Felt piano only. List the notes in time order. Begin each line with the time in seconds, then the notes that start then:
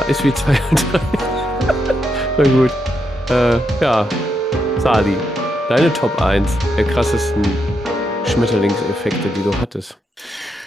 Already playing: A#3 D#4 F#4 A#4
1.20 A#3 D#4 F#4 A#4
1.59 C4 D#4 G4
1.64 A4
4.52 C4 D#4 G4 A4
4.93 A#3 D4 F4
4.97 A#4
7.85 A#3 D4 F4 A#4
8.25 B3 D#4 G#4
8.30 A#4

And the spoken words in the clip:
ist wie 2 und 3. Na gut. Äh, ja, Sali, deine Top 1 der krassesten Schmetterlingseffekte, die du hattest.